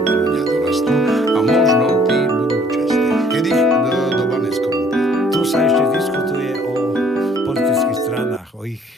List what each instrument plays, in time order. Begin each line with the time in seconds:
Already playing: grand piano F#3, marimba A4, french horn A4, harp B4 F#5
0.06 grand piano A3, marimba F#4, harp D5
0.27 marimba D4
0.47 marimba B4, harp B4
0.67 marimba D4, harp D5
0.87 grand piano B3, marimba A4
1.07 grand piano A3, marimba D4, harp A4
1.27 marimba E4
1.48 grand piano B3, marimba B4, harp E5
1.69 marimba C#4, harp F#5
1.88 grand piano F#3, marimba A4
2.09 grand piano A3, marimba F#4, harp D5
2.29 marimba D4
2.50 harp B4, marimba B4
2.70 marimba D4, harp D5
2.90 grand piano B3, marimba A4
3.10 grand piano A3, marimba D4, harp A4
3.31 marimba E4
3.51 grand piano B3, marimba B4, harp E5
3.71 marimba C#4, french horn G4, harp F#5
3.92 grand piano F#3, marimba G4
4.12 grand piano G3, marimba F#4, harp D5
4.32 marimba D4
4.51 harp B4, marimba B4
4.72 marimba D4, harp D5
4.93 grand piano B3, marimba G4
5.12 grand piano G3, marimba D4, harp G4
5.33 marimba E4
5.53 grand piano B3, marimba B4, harp E5
5.74 marimba C#4, harp F#5
5.94 grand piano F#3, marimba G4
6.14 grand piano G3, marimba F#4, harp D5
6.35 marimba D4
6.54 harp B4, marimba B4
6.75 marimba D4, harp D5
6.95 grand piano B3, marimba G4
7.15 grand piano G3, marimba D4, harp G4
7.36 marimba E4
7.56 grand piano B3, marimba B4, harp E5
7.76 marimba C#4, french horn A4, harp F#5
7.97 marimba A4
8.17 grand piano A3, marimba F#4, harp D5